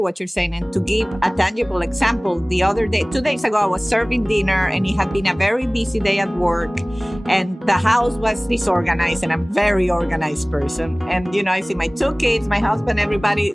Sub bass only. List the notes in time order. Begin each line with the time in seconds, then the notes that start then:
0.36 G#1
0.75 G#2
0.86 B1
1.11 F#1
1.36 D#2
1.61 G#1
2.36 C#2
2.75 G#1
2.86 E2
3.11 B1
3.75 G#1
4.00 G#1
4.36 A#1
4.75 A#2
4.86 C#2
5.11 G#1
5.36 F2
5.61 A#1
6.36 F#1
6.75 F#2
6.86 A1
7.11 E1
7.75 F#2
8.00 F#1
8.36 G#1
8.75 G#2
8.86 B1
9.11 F#1
9.36 D#2
9.61 G#1
10.36 C#2
10.75 G#1
10.86 E2
11.11 B1
11.76 G#1
12.00 G#1
12.36 A#1
12.75 A#2
12.86 C#2
13.11 G#1
13.36 F2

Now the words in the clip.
what you're saying. And to give a tangible example, the other day, two days ago, I was serving dinner and it had been a very busy day at work and the house was disorganized and I'm very organized person. And, you know, I see my two kids, my husband, everybody